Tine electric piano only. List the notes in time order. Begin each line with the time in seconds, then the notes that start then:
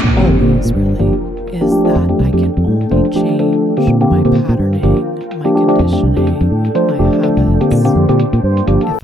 0.17 D3 A#3 C4 G4
0.41 D3 A#3 C4 G4
0.99 F3 A#3 D4 G4
1.61 F3 A#3 D4 G4
1.71 F3 A3 D4 G4
1.84 F3 A3 D4 G4
2.09 F3 A3 D4 G4
2.33 F3 A3 D4 G4
2.91 F3 A3 D4 C5
3.15 F3 A3 D4 G4
3.39 F3 A3 D4 A4
3.77 D3 A#3 C4 G4
4.00 D3 A#3 C4 G4
4.24 D3 A#3 C4 G4
4.83 F3 A#3 D4 G4
5.44 F3 A#3 D4 G4
5.55 F3 A3 D4 G4
5.68 F3 A3 D4 G4
5.92 F3 A3 D4 G4
6.16 F3 A3 D4 G4
6.75 F3 A3 D4 C5
6.99 F3 A3 D4 G4
7.23 F3 A3 D4 A4
7.60 D3 A#3 C4 G4
7.84 D3 A#3 C4 G4
8.08 D3 A#3 C4 G4
8.67 F3 A#3 D4 G4